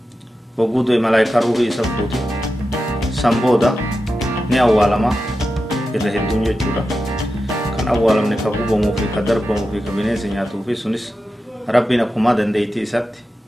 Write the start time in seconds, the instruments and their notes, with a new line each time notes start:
1.25 snare
1.41 snare
1.55 snare
1.70 snare
1.83 fingered electric bass C2, clean electric guitar C3 D#3 A#3 G4, muted clean electric guitar stroke, kick, closed hi-hat, high conga, low conga, shekere
1.99 clean electric guitar F3, muted clean electric guitar stroke
2.13 tine electric piano A#3 D4 D#4 G4, muted clean electric guitar stroke, snare, closed hi-hat, shekere
2.28 clean electric guitar A#3 D4 G4, snare, closed hi-hat
2.43 fingered electric bass C2, clean electric guitar D3, muted clean electric guitar stroke, closed hi-hat, high conga, shekere
2.59 muted clean electric guitar stroke, high conga
2.72 clean electric guitar D#3 A#3 D4 G4, tine electric piano A#3 D4 D#4 G4, open hi-hat, high conga, shekere
2.88 fingered electric bass C2, closed hi-hat, low conga
3.02 clean electric guitar C3, kick, snare, closed hi-hat, high conga, shekere
3.17 clean electric guitar D3, muted clean electric guitar stroke, kick, low conga
3.31 fingered electric bass C3, clean electric guitar D#3 A#3 D4 G4, snare, closed hi-hat, high conga, shekere
3.46 tine electric piano A#3 D4 D#4 G4, muted clean electric guitar stroke, closed hi-hat
3.62 clean electric guitar D3, closed hi-hat, high conga, shekere
3.78 fingered electric bass A#1, clean electric guitar D#3 A#3 D4 G4
3.91 muted clean electric guitar stroke, closed hi-hat, high conga, shekere
4.06 tine electric piano A#3 D4 D#4 F4, muted clean electric guitar stroke, kick, closed hi-hat
4.21 fingered electric bass C2, clean electric guitar C3 D#3 A#3 D4 G4, kick, closed hi-hat, high conga, low conga, shekere
4.37 clean electric guitar F3, muted clean electric guitar stroke
4.51 clean electric guitar D#3, muted clean electric guitar stroke, snare, closed hi-hat, shekere
4.67 clean electric guitar D4 G4, muted clean electric guitar stroke, snare
4.81 fingered electric bass C2, clean electric guitar D3, tine electric piano A#3 D4 D#4 G4, muted clean electric guitar stroke, closed hi-hat, high conga, shekere
4.96 muted clean electric guitar stroke, high conga
5.11 clean electric guitar D#3 A#3 D4 G4, kick, snare, open hi-hat, high conga, shekere
5.27 fingered electric bass C2, snare
5.40 clean electric guitar D3, tine electric piano A#3 D4 D#4 A#4, kick, closed hi-hat, high conga, shekere
5.56 muted clean electric guitar stroke, kick, low conga
5.70 fingered electric bass C3, clean electric guitar D#3 D4 G4, tine electric piano C5, snare, closed hi-hat, high conga, shekere
5.86 tine electric piano D#5, muted clean electric guitar stroke, closed hi-hat
6.00 clean electric guitar D3, tine electric piano F5, closed hi-hat, high conga, shekere
6.16 fingered electric bass A#1, clean electric guitar D#3 A#3 D4 G4, tine electric piano A#3 D4 D#4 G4 G5
6.29 muted clean electric guitar stroke, kick, closed hi-hat, shekere
6.45 muted clean electric guitar stroke, kick, closed hi-hat
6.60 fingered electric bass C2, clean electric guitar C3 D#3 A#3 D4 G4, kick, closed hi-hat, high conga, low conga, shekere
6.76 clean electric guitar F3, muted clean electric guitar stroke
6.89 clean electric guitar D#3, tine electric piano A#3 D4 D#4 G4, muted clean electric guitar stroke, snare, closed hi-hat, shekere
7.05 clean electric guitar A#3 D4 G4, snare, closed hi-hat
7.18 fingered electric bass C2, clean electric guitar D3, muted clean electric guitar stroke, closed hi-hat, high conga, shekere
7.34 muted clean electric guitar stroke, high conga
7.48 clean electric guitar D#3 A#3 D4 G4, tine electric piano A#3 D4 D#4 G4, snare, open hi-hat, high conga, shekere
7.65 fingered electric bass C2, closed hi-hat, low conga
7.78 clean electric guitar C3, kick, closed hi-hat, high conga, shekere
7.94 clean electric guitar D3, muted clean electric guitar stroke, kick, low conga
8.08 fingered electric bass C3, clean electric guitar D#3 A#3 D4 G4, snare, closed hi-hat, high conga, shekere
8.23 tine electric piano A#3 D4 D#4 G4, muted clean electric guitar stroke, snare, closed hi-hat
8.37 clean electric guitar D3, closed hi-hat, high conga, shekere
8.54 fingered electric bass A#1, clean electric guitar D#3 A#3 D4 G4
8.68 muted clean electric guitar stroke, closed hi-hat, shekere
8.82 tine electric piano A#3 D4 D#4 A#4, muted clean electric guitar stroke, kick, closed hi-hat
8.97 fingered electric bass C2, clean electric guitar C3 D#3 A#3 D4 G4, kick, closed hi-hat, high conga, low conga, shekere
9.13 clean electric guitar F3, muted clean electric guitar stroke
9.26 clean electric guitar D#3, muted clean electric guitar stroke, snare, closed hi-hat, shekere
9.42 clean electric guitar A#3 D4 G4
9.56 fingered electric bass C2, clean electric guitar D3, tine electric piano A#3 D4 D#4 G4, muted clean electric guitar stroke, closed hi-hat, high conga, shekere
9.71 muted clean electric guitar stroke, high conga
9.85 clean electric guitar D#3 A#3 D4 G4, tine electric piano D5, kick, open hi-hat, high conga, shekere
10.00 fingered electric bass C2, tine electric piano D#5, snare, low conga
10.15 clean electric guitar C3, tine electric piano A#3 D4 D#4 A#4 F5, kick, closed hi-hat, high conga, shekere
10.31 clean electric guitar D3, muted clean electric guitar stroke, kick
10.44 fingered electric bass C3, clean electric guitar D#3 A#3 D4 G4, tine electric piano D#5, snare, closed hi-hat, low conga, shekere
10.60 tine electric piano G5, muted clean electric guitar stroke, snare, closed hi-hat, high conga
10.75 clean electric guitar D3, tine electric piano G5, snare, closed hi-hat, low conga, shekere
10.88 fingered electric bass A#1, clean electric guitar D#3 A#3 D4, tine electric piano A#3 D4 D#4 G4
11.04 tine electric piano F5, muted clean electric guitar stroke, kick, closed hi-hat, shekere
11.20 muted clean electric guitar stroke, kick, closed hi-hat, low conga